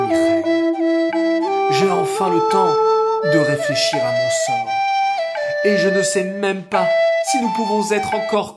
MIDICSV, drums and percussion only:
0, 0, Header, 1, 2, 480
1, 0, Start_track
1, 0, Tempo, 684932
1, 783, Time_signature, 2, 2, 24, 8
1, 1264, Tempo, 710059
1, 3664, Tempo, 691244
1, 5741, End_track
2, 0, Start_track
2, 0, Title_t, "Drums"
2, 306, Note_on_c, 9, 77, 40
2, 376, Note_off_c, 9, 77, 0
2, 789, Note_on_c, 9, 76, 46
2, 859, Note_off_c, 9, 76, 0
2, 1270, Note_on_c, 9, 77, 35
2, 1338, Note_off_c, 9, 77, 0
2, 1739, Note_on_c, 9, 76, 47
2, 1806, Note_off_c, 9, 76, 0
2, 2703, Note_on_c, 9, 76, 50
2, 2770, Note_off_c, 9, 76, 0
2, 3662, Note_on_c, 9, 76, 46
2, 3732, Note_off_c, 9, 76, 0
2, 4626, Note_on_c, 9, 76, 60
2, 4695, Note_off_c, 9, 76, 0
2, 5586, Note_on_c, 9, 76, 54
2, 5655, Note_off_c, 9, 76, 0
2, 5741, End_track
0, 0, End_of_file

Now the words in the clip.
Michael. J'ai enfin le temps de réfléchir à mon sort. Et je ne sais même pas si nous pouvons être encore